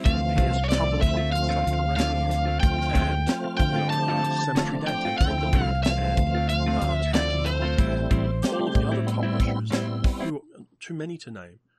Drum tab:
HH |x-x-x-x-x-x-x-x-|x-x-x-x-x-x-x-x-|x-x-x-x-x-x-x-x-|x-x-x-x-x-x-x-o-|
SD |----o-------o-o-|-o--o-------o---|----o-------o---|----o-------o-o-|
BD |o-o---o---------|o-o---o---------|o-o---o---------|o-o---o---o---o-|